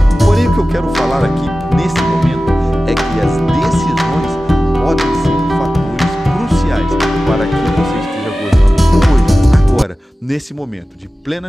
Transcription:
Already playing: analog synth pad E3 B3 D4 A4, synth stab D4 E4 G4 B4, kora D4 E4 G4 B4 E5
0.10 closed hi-hat, high conga
0.19 fm bass E1, synth stab D4 E4 G4 D5, kora E4, mid tom, open hi-hat, tambourine, muted conga
0.35 tambourine
0.45 fm bass E1, analog synth pad E3 B3 E4 G4, synth stab D4 E4 G4 B4, kora E4, muted conga, high conga
0.71 kora E4, muted conga
0.86 synth stab D4 E4 G4 B4
0.96 kora G4, clap
1.11 muted conga
1.21 kora D4, synth stab D4 E4 G4 B4, high conga, low conga
1.37 muted conga
1.47 kora G4, high conga
1.61 muted conga
1.72 kora B3, high conga, low conga
1.97 kora E4, clap, muted conga, high conga
2.22 kora E4, muted conga, high conga, low conga
2.47 fm bass E1, synth stab D4 E4 G4 B4, kora G4, muted conga, high conga
2.72 kora D4, muted conga
2.88 synth stab D4 E4 G4 B4
2.98 kora G4, clap
3.12 muted conga
3.23 kora B3, synth stab D4 E4 G4 B4, high conga, low conga
3.39 muted conga
3.48 kora E4, low conga
3.63 clap, muted conga, high conga
3.73 kora E4, high conga
3.99 kora G4, clap, muted conga
4.13 high conga
4.24 kora D4, muted conga
4.49 fm bass E1, synth stab D4 E4 G4 B4, kora G4, riser, muted conga, high conga
4.75 kora B3, muted conga
4.89 synth stab D4 E4 G4 B4
5.00 kora E4, clap
5.15 muted conga
5.25 synth stab D4 E4 G4 B4, kora E4, high conga, low conga
5.39 muted conga
5.50 kora G4, high conga
5.65 muted conga
5.75 kora D4, high conga, low conga
6.00 kora G4, clap, muted conga, high conga
6.25 kora B3, muted conga, high conga, low conga
6.51 fm bass E1, synth stab D4 E4 G4 B4, kora E4, muted conga, high conga
6.76 kora E4, muted conga
6.91 synth stab D4 E4 G4 B4
7.01 kora G4, clap
7.16 muted conga
7.26 kora D4, synth stab D4 E4 G4 B4, high conga, low conga
7.42 muted conga
7.52 kora G4, low conga
7.67 clap, muted conga, high conga
7.77 kora B3, synth stab D4 E4 G4 B4, high conga
8.52 fm bass E1, analog synth pad E3 B3 E4 G4, synth stab D4 E4 G4 B4, kora E4, kick, closed hi-hat, tambourine, muted conga
8.67 closed hi-hat
8.78 fm bass E1, kora E4, open hi-hat, tambourine, muted conga
8.93 synth stab D4 E4 G4 B4, tambourine, high conga
9.03 kora G4, kick, cross-stick, clap, closed hi-hat, tambourine
9.17 closed hi-hat, muted conga
9.28 fm bass E1, synth stab D4 E4 G4 B4, kora D4, mid tom, open hi-hat, tambourine
9.43 fm bass B1, closed hi-hat, tambourine, muted conga
9.53 kora G4, kick, closed hi-hat, mid tom, tambourine, high conga, low conga
9.68 closed hi-hat, muted conga
9.78 fm bass B1, kora B3, open hi-hat, tambourine, low conga

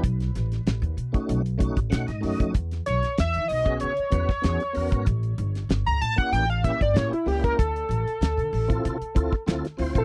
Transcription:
0.04 upright bass B1, kick, closed hi-hat
0.20 snare, closed hi-hat
0.35 upright bass A1, snare, closed hi-hat
0.52 snare, closed hi-hat
0.66 upright bass A1, snare, closed hi-hat
0.82 upright bass D#2, closed hi-hat
0.97 upright bass B2, closed hi-hat
1.12 tonewheel organ A3 C#4 D#4 F#4, muted upright bass stroke, kick, closed hi-hat
1.29 upright bass B1, closed hi-hat
1.46 closed hi-hat
1.58 tonewheel organ A3 C#4 D#4 F#4, kick, closed hi-hat
1.77 upright bass A1, kick, closed hi-hat
1.90 upright bass B2, tonewheel organ A3 C#4 D#4 F#4 F#5, snare, closed hi-hat
2.07 upright bass G#2, tonewheel organ D#5, snare, closed hi-hat
2.21 upright bass F#2, tonewheel organ A3 C#4 D#4 F#4, open hi-hat
2.40 upright bass F2, kick, closed hi-hat
2.54 upright bass E2, kick, closed hi-hat
2.71 snare, closed hi-hat
2.86 upright bass B1, analog synth lead C#5, snare, closed hi-hat
3.03 muted upright bass stroke, snare, closed hi-hat
3.18 upright bass E2, analog synth lead E5, snare, closed hi-hat
3.34 upright bass E3, closed hi-hat
3.48 upright bass B1, analog synth lead D#5, open hi-hat
3.64 tonewheel organ B3 C#4 F#4 G#4, kick, closed hi-hat
3.80 upright bass C#3, analog synth lead C#5, closed hi-hat
3.97 muted upright bass stroke, closed hi-hat
4.10 upright bass E2, tonewheel organ B3 C#4 F#4 B4, analog synth lead C#5, kick, closed hi-hat
4.29 kick, snare
4.42 upright bass E2, tonewheel organ B3 C#4 F#4 G#4, snare, closed hi-hat
4.60 closed hi-hat
4.73 upright bass E2, tonewheel organ B3 C#4 F#4 A#4, open hi-hat
4.92 upright bass G#2, kick, closed hi-hat
5.06 upright bass A1, kick, closed hi-hat
5.23 closed hi-hat
5.38 upright bass G1, closed hi-hat
5.55 snare, closed hi-hat
5.69 upright bass G1, snare, closed hi-hat
5.86 upright bass C#2, analog synth lead A#5, closed hi-hat
6.01 upright bass A2, analog synth lead A5, closed hi-hat
6.16 tonewheel organ A#3 C#4 E4 G4, analog synth lead F#5, muted upright bass stroke, kick, closed hi-hat
6.32 upright bass A1, analog synth lead G5, closed hi-hat
6.50 analog synth lead F5, closed hi-hat
6.63 tonewheel organ A#3 C#4 E4 G4, analog synth lead E5, kick, closed hi-hat
6.81 upright bass G1, analog synth lead D5, kick, closed hi-hat
6.94 upright bass A2, tonewheel organ A#3 C#4 E4 G4, analog synth lead C#5, snare, closed hi-hat
7.11 analog synth lead E4, muted upright bass stroke, closed hi-hat
7.26 upright bass C#2, tonewheel organ A#3 C#4 E4 G4, analog synth lead G4, open hi-hat
7.44 analog synth lead A#4, kick, closed hi-hat
7.59 upright bass D2, analog synth lead A4, kick, closed hi-hat
7.76 closed hi-hat
7.89 upright bass A1, closed hi-hat
8.06 muted upright bass stroke, closed hi-hat
8.21 upright bass D2, snare, closed hi-hat
8.37 upright bass D3, closed hi-hat
8.53 upright bass A1, open hi-hat
8.68 tonewheel organ C4 E4 F4 A4, kick, closed hi-hat
8.85 upright bass C3, closed hi-hat
9.01 muted upright bass stroke, closed hi-hat
9.15 upright bass D2, tonewheel organ C4 E4 F4 A4, kick, closed hi-hat
9.33 kick
9.47 upright bass D2, tonewheel organ C4 E4 F4 A4, snare, closed hi-hat
9.65 snare, closed hi-hat
9.77 upright bass D2, tonewheel organ C4 E4 F4 C5, open hi-hat
9.95 upright bass A#1, analog synth lead A4, kick, closed hi-hat

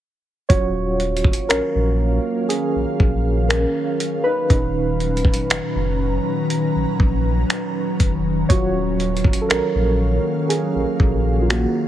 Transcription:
0.49 sub bass D#1, ambient pad D#3 F#3 A#3 C#4 F5, synth keys F#3 C#4 F4 F#4 C#5, kick, closed hi-hat
1.00 closed hi-hat
1.17 closed hi-hat
1.24 kick
1.33 closed hi-hat
1.49 sub bass A#1, synth keys C#4 A#4, finger snap, closed hi-hat
1.75 sub bass A#1
2.49 synth keys C#4 G#4, closed hi-hat
2.75 sub bass A#1
3.00 sub bass A#1, kick
3.49 synth keys C#4 A#4, finger snap, closed hi-hat
4.00 closed hi-hat
4.24 synth keys D#4 B4
4.50 sub bass D#1, synth keys A#2 C#4 D#4, ambient pad B4 A#5, kick, closed hi-hat
5.00 closed hi-hat
5.17 closed hi-hat
5.25 kick
5.34 closed hi-hat
5.50 sub bass F#1, finger snap, closed hi-hat
5.75 sub bass F#1
6.50 closed hi-hat
6.75 sub bass A#1
7.00 sub bass A#1, kick
7.50 finger snap, closed hi-hat
8.00 sub bass F1, kick, closed hi-hat
8.49 sub bass D#1, synth keys F#3 C#4 F4 F#4 C#5, ambient pad A#3 F5, kick, closed hi-hat
9.00 closed hi-hat
9.17 closed hi-hat
9.24 kick
9.33 closed hi-hat
9.41 synth keys A4
9.49 sub bass A#1, synth keys C#4 A#4, finger snap, closed hi-hat
9.75 sub bass A#1
10.49 synth keys C#4 G#4, closed hi-hat
10.75 sub bass A#1
11.00 sub bass A#1, kick
11.42 synth keys F4
11.49 synth keys A#3 F#4, finger snap, closed hi-hat

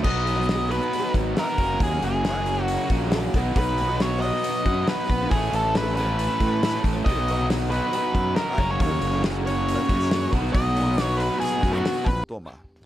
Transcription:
0.04 fingered electric bass B1, distorted electric guitar B2 F#3 B3 D#4 F#4, lead electric guitar D#5, kick, crash
0.27 open hi-hat
0.49 snare, open hi-hat
0.70 distorted electric guitar B2 F#3 B3 D#4 F#4, lead electric guitar B4, open hi-hat
0.93 open hi-hat
1.14 fingered electric bass G#1, kick, open hi-hat
1.35 distorted electric guitar B2 F#3 B3 D#4 F#4, lead electric guitar A#4, snare, open hi-hat
1.58 fingered electric bass F#1, distorted electric guitar F#2 C#3 F#3 A#3 C#4 F#4, kick, open hi-hat
1.80 fingered electric bass D#2, lead electric guitar G#4, kick, open hi-hat
2.02 fingered electric bass F#1, lead electric guitar G#4, open hi-hat
2.23 distorted electric guitar F#2 C#3 F#3 A#3 C#4 F#4, snare, open hi-hat
2.46 open hi-hat
2.64 lead electric guitar F#4, open hi-hat
2.90 fingered electric bass A#1, distorted electric guitar F#2 C#3 F#3 A#3 C#4 F#4, kick, open hi-hat
3.12 snare, open hi-hat
3.34 fingered electric bass B1, distorted electric guitar B2 F#3 B3 D#4, kick, open hi-hat
3.38 distorted electric guitar F#4
3.56 fingered electric bass B1, lead electric guitar B4, kick, open hi-hat
3.78 open hi-hat
4.00 distorted electric guitar B2 F#3 B3 D#4 F#4, lead electric guitar C#5, snare, open hi-hat
4.21 lead electric guitar D#5, open hi-hat
4.44 open hi-hat
4.65 fingered electric bass F#2, distorted electric guitar B2 F#3 B3 D#4 F#4, kick, open hi-hat
4.87 lead electric guitar B4, snare, open hi-hat
5.09 fingered electric bass A#1, kick, open hi-hat
5.30 fingered electric bass A1, distorted electric guitar A2 E3 A3 C#4 A4, lead electric guitar G#4, kick, open hi-hat
5.53 fingered electric bass A1, lead electric guitar A4, open hi-hat
5.75 lead electric guitar B4, snare, open hi-hat
5.96 distorted electric guitar A2 E3 A3 C#4 A4, lead electric guitar B4, open hi-hat
6.19 open hi-hat
6.40 fingered electric bass A2, kick, open hi-hat
6.62 distorted electric guitar A2 E3 A3 C#4 A4, snare, open hi-hat
6.84 fingered electric bass A1, kick, open hi-hat
7.05 fingered electric bass B1, distorted electric guitar B2 F#3 B3 D#4 F#4, lead electric guitar D#5, kick, open hi-hat
7.28 open hi-hat
7.50 snare, open hi-hat
7.70 distorted electric guitar B2 F#3 B3 D#4 F#4, lead electric guitar B4, open hi-hat
7.93 open hi-hat
8.15 fingered electric bass F#2, kick, open hi-hat
8.36 distorted electric guitar B2 F#3 B3 D#4 F#4, lead electric guitar A#4, snare, open hi-hat
8.57 fingered electric bass F#1, distorted electric guitar F#2 C#3 F#3 A#3 C#4 F#4, kick, open hi-hat
8.71 lead electric guitar C#5
8.80 fingered electric bass D#2, lead electric guitar C#5, kick, open hi-hat
9.01 fingered electric bass F#1, open hi-hat
9.24 distorted electric guitar F#2 C#3 F#3 A#3 C#4 F#4, snare, open hi-hat
9.46 lead electric guitar C#5, open hi-hat
9.68 open hi-hat
9.89 fingered electric bass F#2, distorted electric guitar F#2 C#3 F#3 A#3 C#4 F#4, kick, open hi-hat
10.11 snare, open hi-hat
10.32 fingered electric bass B1, distorted electric guitar B2 F#3 B3 D#4 F#4, kick, open hi-hat
10.53 fingered electric bass B1, lead electric guitar D#5, kick, open hi-hat
10.77 open hi-hat
10.98 distorted electric guitar B2 F#3 B3 D#4 F#4, snare, open hi-hat
11.04 lead electric guitar C#5
11.17 lead electric guitar B4, open hi-hat
11.40 lead electric guitar G#4, open hi-hat
11.63 fingered electric bass F#2, distorted electric guitar B2 F#3 B3 D#4 F#4, kick, open hi-hat
11.72 lead electric guitar F#4
11.85 snare, open hi-hat
12.05 fingered electric bass A#1, lead electric guitar B4, kick, open hi-hat

